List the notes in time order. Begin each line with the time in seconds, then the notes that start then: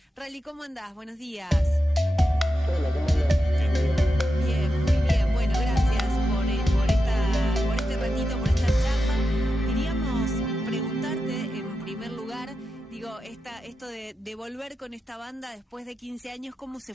1.51 D2 D3 A3 C4 F#4 D5, kick, closed hi-hat
1.96 F#2 E5, closed hi-hat
2.18 D2 F#5, kick, closed hi-hat
2.41 E5, finger snap, closed hi-hat
3.08 D2, kick, closed hi-hat
3.30 D2 C5 D5, kick, closed hi-hat
3.75 C5, closed hi-hat
3.98 D2 D5, kick, closed hi-hat
4.20 C5, finger snap, closed hi-hat
4.87 D2 D5, kick, closed hi-hat
5.09 A1 E3 A3 G4 E5, kick, closed hi-hat
5.54 F#5, closed hi-hat
5.76 A1 G5, kick, closed hi-hat
5.99 F#5, finger snap, closed hi-hat
6.67 A1, kick, closed hi-hat
6.89 A1 E5, kick, closed hi-hat
7.33 D5, closed hi-hat
7.56 E5, closed hi-hat
7.79 D5, finger snap, closed hi-hat
8.01 C5
8.46 E2, kick, closed hi-hat
8.57 closed hi-hat
8.68 A1 E3 A3 C4 G4 C5, kick, crash